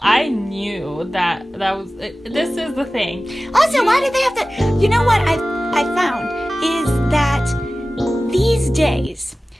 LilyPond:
<<
  \new Staff \with { instrumentName = "FM electric piano" } { \time 6/8 \key g \minor \tempo 4. = 53 << { r2. | r2 r16 aes''16 g''16 f''16~ | f''16 r2 r8. | r2. | } \\ { <bes d' f' g' a'>2. | <bes des' f' aes' c''>2. | <bes d' f' g' a'>4 r8 <bes d' f' g' a'>4 r8 | <bes c' des' f' aes'>4 r8 <bes c' des' f' aes' bes'>4 r8 | } >> }
  \new Staff \with { instrumentName = "Tenor saxophone" } { \time 6/8 \key g \minor r2. | r2. | r8 d'8 f'4 f'8 g'8 | f'4. r4. | }
  \new Staff \with { instrumentName = "Fingered electric bass" } { \clef bass \time 6/8 \key g \minor r2. | r2. | g,,4 r2 | bes,,4 r4 c,4 | }
>>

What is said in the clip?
I knew that that was. It, this is the thing. Also, why did they have to? You know what I I found is that these days